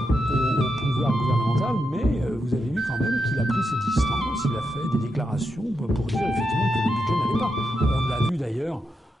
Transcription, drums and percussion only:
0.01 taiko high
0.09 taiko, taiko low-mid, taiko mid, taiko high
0.34 taiko low-mid, taiko mid, taiko high
0.51 taiko high
0.58 taiko low-mid, taiko mid, taiko high
0.82 taiko low-mid, taiko mid
0.96 taiko low-mid, taiko mid, taiko high
1.06 taiko low-mid, taiko mid, taiko high
1.21 taiko low-mid, taiko mid
1.29 taiko low-mid, taiko mid
1.47 taiko high
1.55 taiko low-mid, taiko mid, taiko high
1.95 taiko high
2.03 taiko, taiko low-mid, taiko high
2.29 taiko high
2.43 taiko high
2.52 taiko low-mid, taiko high
3.00 taiko low-mid, taiko high
3.25 taiko low-mid
3.39 taiko low-mid, taiko high
3.49 taiko high
3.87 taiko high
3.96 taiko, taiko mid, taiko high
4.21 taiko high
4.36 taiko high
4.45 taiko mid, taiko high
4.84 taiko high
4.93 taiko mid, taiko high
5.17 taiko mid
5.32 taiko mid, taiko high
5.41 taiko high
5.80 taiko high
5.89 taiko, taiko low-mid, taiko high
6.13 taiko low-mid, taiko high
6.28 taiko high
6.37 taiko low-mid, taiko high
6.52 taiko low-mid
6.61 taiko low-mid
6.75 taiko low-mid, taiko high
6.86 taiko high
7.09 taiko low-mid
7.25 taiko high
7.33 taiko low-mid, taiko high
7.57 taiko low-mid
7.74 taiko high
7.81 taiko, taiko low-mid, taiko mid, taiko high
8.20 taiko low-mid, taiko mid, taiko high

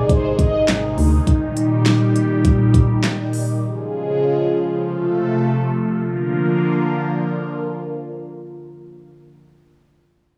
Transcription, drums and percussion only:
0.09 kick, closed hi-hat
0.39 kick, closed hi-hat
0.68 snare, clap, closed hi-hat
0.98 open hi-hat
1.27 kick, closed hi-hat
1.57 closed hi-hat
1.86 snare, closed hi-hat
2.16 closed hi-hat
2.45 kick, closed hi-hat
2.74 kick, closed hi-hat
3.04 snare, clap, closed hi-hat
3.33 open hi-hat

